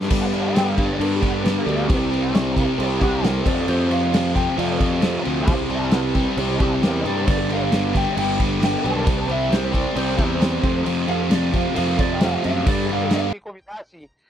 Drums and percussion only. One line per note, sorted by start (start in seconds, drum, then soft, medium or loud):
0.00 snare medium
0.10 kick loud
0.10 crash loud
0.10 crash medium
0.34 crash medium
0.56 snare loud
0.56 crash medium
0.78 kick medium
0.78 crash medium
1.01 crash medium
1.23 kick medium
1.23 crash medium
1.46 snare loud
1.46 crash medium
1.69 crash medium
1.90 kick loud
1.90 crash medium
2.13 crash medium
2.35 snare loud
2.35 crash medium
2.57 kick medium
2.57 crash medium
2.80 crash medium
3.01 kick medium
3.01 crash medium
3.24 snare loud
3.24 crash medium
3.46 kick loud
3.46 crash medium
3.68 crash medium
3.91 crash medium
4.14 snare loud
4.14 crash medium
4.36 kick medium
4.36 crash medium
4.59 crash medium
4.80 kick medium
4.80 crash medium
5.02 snare loud
5.02 crash medium
5.25 crash medium
5.47 kick loud
5.47 crash medium
5.70 crash medium
5.91 snare loud
5.91 crash medium
6.15 kick medium
6.15 crash medium
6.37 crash medium
6.60 kick medium
6.60 crash medium
6.83 snare loud
6.83 crash medium
7.06 crash medium
7.27 kick loud
7.27 crash medium
7.50 crash medium
7.72 snare loud
7.72 crash medium
7.95 kick medium
7.95 crash medium
8.17 crash loud
8.40 kick medium
8.40 crash medium
8.62 snare loud
8.62 crash medium
8.86 crash medium
9.07 kick loud
9.07 crash medium
9.29 crash medium
9.52 snare loud
9.52 crash medium
9.74 kick medium
9.74 crash medium
9.96 crash medium
10.18 kick medium
10.18 crash medium
10.42 snare loud
10.42 crash medium
10.63 kick medium
10.63 crash medium
10.86 crash medium
11.08 crash medium
11.31 snare loud
11.31 crash medium
11.53 kick medium
11.53 crash medium
11.76 crash medium
11.99 kick medium
11.99 crash medium
12.21 snare loud
12.21 crash medium
12.44 crash medium
12.67 kick loud
12.67 crash loud
12.89 crash medium
13.10 snare loud
13.10 crash medium